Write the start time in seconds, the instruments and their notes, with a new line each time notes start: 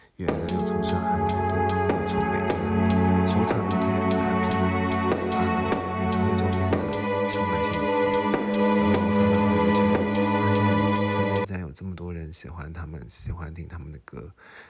0.28 string section F#2 F#3 A3 G#4, kick
0.49 closed hi-hat
0.59 closed hi-hat
0.89 closed hi-hat
1.29 closed hi-hat
1.69 closed hi-hat
1.90 kick
2.10 closed hi-hat
2.21 closed hi-hat
2.50 kick, closed hi-hat
2.90 closed hi-hat
3.30 closed hi-hat
3.50 string section F#4, kick
3.71 closed hi-hat
3.82 closed hi-hat
4.11 closed hi-hat
4.51 closed hi-hat
4.92 closed hi-hat
5.12 kick
5.32 closed hi-hat
5.43 closed hi-hat
5.72 kick, closed hi-hat
6.12 closed hi-hat
6.53 closed hi-hat
6.73 string section G#2 G#3 D4 B4, kick
6.93 closed hi-hat
7.04 closed hi-hat
7.33 closed hi-hat
7.73 closed hi-hat
8.14 closed hi-hat
8.34 kick
8.54 closed hi-hat
8.65 closed hi-hat
8.94 kick, closed hi-hat
9.34 closed hi-hat
9.75 closed hi-hat
9.95 kick
10.15 closed hi-hat
10.26 closed hi-hat
10.55 closed hi-hat
10.96 closed hi-hat
11.36 closed hi-hat